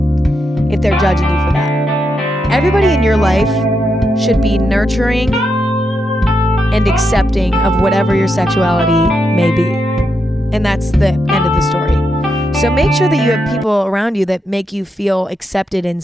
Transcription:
Already playing: upright bass D2, tonewheel organ C4 D4 F4
0.25 upright bass D3
0.57 upright bass D2
0.91 clean electric guitar D4 G4
1.23 clean electric guitar D4 G4
1.50 upright bass D3
1.55 clean electric guitar A3 D4
1.87 clean electric guitar A3 D4
2.18 clean electric guitar G3 C4
2.44 upright bass D2
2.50 clean electric guitar G3 C4
2.81 clean electric guitar A3
3.39 upright bass A1, tonewheel organ A3 C4 G4
4.02 upright bass A2
4.33 upright bass A1
5.27 upright bass A2
5.33 clean electric guitar C5
6.22 upright bass A1
6.27 clean electric guitar A4
6.58 clean electric guitar G4
6.89 clean electric guitar G4
7.16 upright bass A1, tonewheel organ A3 C4 G4
7.53 clean electric guitar A4
7.79 upright bass A2
8.10 upright bass A1
8.47 clean electric guitar G4
8.79 clean electric guitar E4
9.05 upright bass A2
9.10 clean electric guitar D4
9.41 clean electric guitar C4
9.98 upright bass A1
10.93 upright bass D2, tonewheel organ C4 D4 F4
11.29 clean electric guitar A4
11.57 upright bass D3
11.88 upright bass D2
12.24 clean electric guitar G4
12.55 clean electric guitar D4
12.83 upright bass D3, clean electric guitar D4
13.18 clean electric guitar A3

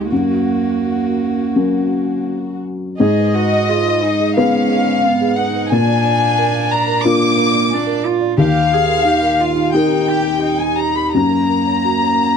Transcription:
Already playing: cello G#3, felt piano D#4 G4 A#4, violin section G4
0.11 felt piano F#2, cello A#3, violin section F#4
1.56 felt piano F#3 C#4 A#4
2.99 felt piano G#2, cello G#4, marimba G#4, violin section D#5
3.18 marimba B4
3.34 cello F#4, marimba B4
3.52 marimba D#5
3.69 cello F4, marimba G#4
3.86 marimba D#5
4.03 cello D#4, marimba G#5
4.20 marimba G#4
4.37 felt piano B3 G#4 B4, cello C#4, marimba B4, violin section F5
4.70 marimba G#4
4.88 marimba B4
5.04 cello B3, marimba G#5
5.21 marimba G#4
5.38 cello D#4, marimba B4, violin section F#5
5.55 marimba B4
5.70 felt piano A#2, cello D4, marimba A#4, violin section G#5
5.88 marimba D5
6.05 marimba D5
6.22 marimba F5
6.38 marimba A#4
6.54 marimba F5
6.71 marimba G#5, violin section A#5
6.87 marimba A#4
7.03 cello A#3, felt piano D4 F4 A#4, marimba D5, violin section D6
7.37 marimba A#4
7.53 marimba D5
7.70 cello D4, marimba G#5
7.87 marimba A#4
8.04 cello F4, marimba D5
8.21 marimba D5
8.38 felt piano D#2, marimba D#4, cello G4, violin section F5
8.55 marimba G4
8.71 marimba G4, cello G#4
8.88 marimba A#4
9.05 marimba D#4, cello G4
9.22 marimba A#4
9.39 cello F4, marimba D#5
9.56 marimba D#4
9.73 cello D#4, felt piano D#4 G4 A#4, marimba G4, violin section G5
10.08 marimba D#4, cello G4
10.25 marimba G4
10.43 cello D#4, marimba D#5
10.60 marimba D#4, violin section G#5
10.77 marimba G4, violin section A#5
10.95 marimba G4, violin section B5
11.13 felt piano F#2, cello A#3, marimba F#4, violin section A#5
11.31 marimba A#4
11.50 marimba A#4
11.67 marimba C#5
11.85 marimba F#4
12.03 marimba C#5
12.21 marimba F#5

